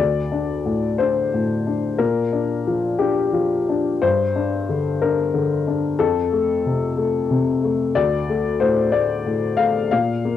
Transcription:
Already playing: D5
0.00 D2
0.32 D4
0.66 A2
0.98 D4 C5
1.34 A2
1.67 D4
1.98 A#2 A#4
2.32 D4
2.67 F3
2.99 D4 G4
3.33 F3
3.69 D4
4.02 G2 C5
4.36 D4
4.69 D3
5.02 D4 A#4
5.34 D3
5.67 D4
5.99 F2 A4
6.32 A3
6.66 C3
6.97 A3
7.31 C3
7.63 A3
7.95 D2 D5
8.29 A3
8.60 A2 C5
8.92 A3 D5
9.26 A2
9.57 A3 F5
9.91 A#2 F5
10.25 A#3

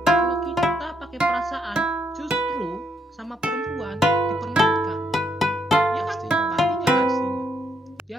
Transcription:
Already playing: A3 B3 C4 E4 A4 B4
0.07 E4 F4
0.57 F4
0.63 E4
1.20 F4
1.76 E4
2.31 B4
3.43 A4
4.02 F4 B4
4.33 E4
4.56 E4 A4
5.14 B4
5.41 B4
5.71 F4 A4
6.31 E4
6.58 F4
6.87 C4 B4
7.77 C#4

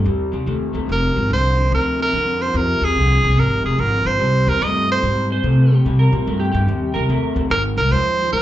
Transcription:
0.04 D#2 C3 G3
0.32 C2 C3 G3
0.46 D#2 C3 A3
0.73 D#2 C3 A3
0.86 F1 F2 C3
0.92 A#4
1.14 G#1 F2 C3
1.28 C2 F2 D3
1.33 C5
1.55 F2 D3
1.70 D2 F2 C3
1.74 A#4
1.97 F2 C3
2.02 A#4
2.12 F2 D3
2.40 F2 D3 C5
2.54 F2 C3 A#4
2.81 D#2 F2 C3 G#4
2.95 C2 F2 D3
3.22 C2 F2 D3
3.36 G#1 F2 C3 A#4
3.63 F1 F2 C3 G#4
3.77 G#1 F2 D3 A#4
4.05 G#1 F2 D3 C5
4.19 C2 C3 G3
4.46 D#2 C3 G3 A#4
4.61 G2 C3 A3 D#5
4.88 C3 A3 C5
5.03 G#2 C3 G3
5.29 C3 G3 C5
5.43 C3 A3
5.71 C3 A3 G4
5.85 C3 G3
5.99 A#4
6.12 A#2 C3 G3
6.27 G2 C3 A3
6.40 G4
6.52 G2 C3 A3 G4
6.68 D#2 C3 G3
6.94 C2 C3 G3 A#4
7.08 D#2 C3 A3
7.35 D#2 C3 A3
7.50 G#1 G#2 D#3 A#4
7.76 C2 G#2 D#3 A#4
7.91 D#2 G#2 F3 C5
8.18 G#2 F3
8.32 F2 G#2 D#3 A#4

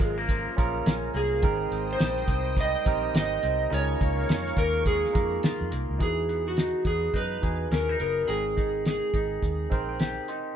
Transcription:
Already playing: F#2 F3 C#4 F4 G#4 A#4 F5 A#5
0.00 G#1 G#3 G#4, kick, closed hi-hat
0.18 A#3
0.29 F3, kick, closed hi-hat
0.57 A#1 A#3 C#4 F4 G#4 A#4, kick, closed hi-hat
0.86 A#1 C#4, snare, closed hi-hat
1.14 C2 A#3 G#4, open hi-hat
1.42 G#1 G#2 C4 D#4 A#4 C5 D#5 G5 D#6, kick, closed hi-hat
1.71 G#1 C4, closed hi-hat
1.93 C5
2.00 A#1 G3, snare, closed hi-hat
2.18 closed hi-hat
2.28 C2 C4, kick, closed hi-hat
2.57 G3 D#5, kick, closed hi-hat
2.85 A#1 C4 D#4 G4 A#4, kick, closed hi-hat
3.14 G#1 D#4 D#5, snare, closed hi-hat
3.42 C2 C4, closed hi-hat
3.70 C#2 C#3 D#4 F4 G#4 A#4 C#5 F5 C#6, closed hi-hat
4.01 C#2 A#3, kick, closed hi-hat
4.29 F2 G#3, snare, closed hi-hat
4.48 closed hi-hat
4.57 D#2 A#3 A#4, kick, closed hi-hat
4.86 G#3 G#4, kick, closed hi-hat
5.05 snare
5.13 F2 A#3 D#4 F4 G#4 A#4, kick, closed hi-hat
5.43 F4, snare, closed hi-hat
5.61 F2
5.71 C2 A#3, closed hi-hat
5.90 C#2
5.98 E2 E3 D#4 F#4 G#4 B4, kick, closed hi-hat
6.03 G#4
6.29 B3, closed hi-hat
6.48 F#4
6.57 D#4, snare, closed hi-hat
6.85 E2 B3 G#4, kick, closed hi-hat
7.14 F#2 D#4 B4, kick, closed hi-hat
7.41 E2 D#4 F#4 G#4 B4, kick, closed hi-hat
7.71 D#2 C#4 A#4, snare, closed hi-hat
7.89 D#4
8.00 F#1 B3 A#4, closed hi-hat
8.27 G#1 G#3 C4 D#4 G#4 A#4 G5, closed hi-hat
8.57 D#4, kick, closed hi-hat
8.86 G#4, snare, closed hi-hat
9.14 G#1 D#4, kick, closed hi-hat
9.43 D#2, kick, closed hi-hat
9.70 A#1 C4 D#4 A#4 C5 D#5 G5, kick, closed hi-hat
9.89 G5
10.00 G4 G#5, snare, closed hi-hat
10.28 D#4 C6, closed hi-hat

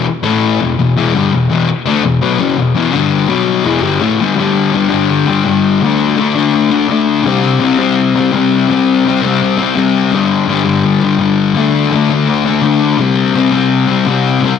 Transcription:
0.05 muted distorted electric guitar stroke
0.23 A2 E3 A3
0.60 E2 B2
0.79 E2 B2
0.97 E2 B2 E3
1.15 G2 D3 G3
1.32 E2 B2
1.50 E2 B2 E3
1.68 muted distorted electric guitar stroke
1.85 D3 A3 D4
2.04 E2 B2
2.22 B2 F#3 B3
2.39 F#2 C#3 F#3
2.57 E2 B2
2.75 E2 B2 E3
2.93 G2 D3 G3
3.28 B2 F#3 B3
3.64 E2 B2 E3
3.82 G2 D3 G3
4.01 A2 E3 A3
4.20 G2 D3 G3
4.36 G2 D3
4.40 G3
4.73 G2 D3 G3
4.90 G3
4.94 D3
5.27 D3 G3
5.45 G2 D3 G3
5.82 D3 A3 D4
6.17 D3 A3 D4
6.35 A3 D4
6.71 A3 D4
6.88 D3 A3 D4
7.23 C3 G3
7.27 C4
7.60 C3 G3 C4
7.79 G3 C4
8.16 G3 C4
8.32 C3 G3 C4
8.68 C3 G3 C4
9.05 C3 G3
9.09 C4
9.22 G3 C4
9.58 C4
9.62 G3
9.75 C3 G3 C4
10.11 G2 D3 G3
10.46 G2 D3
10.51 G3
10.65 D3 G3
11.00 G3
11.04 D3
11.17 G2 D3
11.21 G3
11.54 D3 A3 D4
11.92 D3 A3 D4
12.10 A3 D4
12.45 A3 D4
12.62 D3 A3
12.66 D4
12.98 C3 G3 C4
13.34 C3 G3 C4
13.52 C4
13.56 G3
13.87 G3 C4
14.06 C3 G3 C4
14.41 C3 G3
14.46 C4

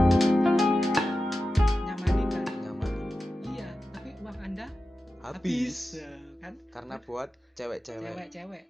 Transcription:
Already playing: F2 F3 G#3 C4 D#4 G5
0.11 closed hi-hat
0.21 closed hi-hat
0.46 F4
0.59 G#4, closed hi-hat
0.83 closed hi-hat
0.95 A#4, cross-stick, closed hi-hat
1.32 closed hi-hat
1.55 kick, closed hi-hat
1.59 G#4
1.68 closed hi-hat
1.98 closed hi-hat
2.07 F3 G#3 C4 D#4 G4, kick, closed hi-hat
2.31 closed hi-hat
2.46 cross-stick, closed hi-hat
2.82 D#3 G#3 A#3 C4 F4, kick, closed hi-hat
3.11 closed hi-hat
3.20 closed hi-hat
3.44 G#4, closed hi-hat
3.58 D#4, closed hi-hat
3.82 closed hi-hat
3.94 F4, cross-stick, closed hi-hat
4.17 closed hi-hat
4.32 kick, cross-stick, closed hi-hat
4.56 F4, closed hi-hat
4.67 D#4, kick, closed hi-hat
4.98 closed hi-hat
5.06 D#3 G#3 A#3 B3 G4, closed hi-hat
5.10 F4
5.14 C4
5.31 closed hi-hat
5.46 closed hi-hat
5.71 snare
5.85 closed hi-hat
6.09 snare, closed hi-hat

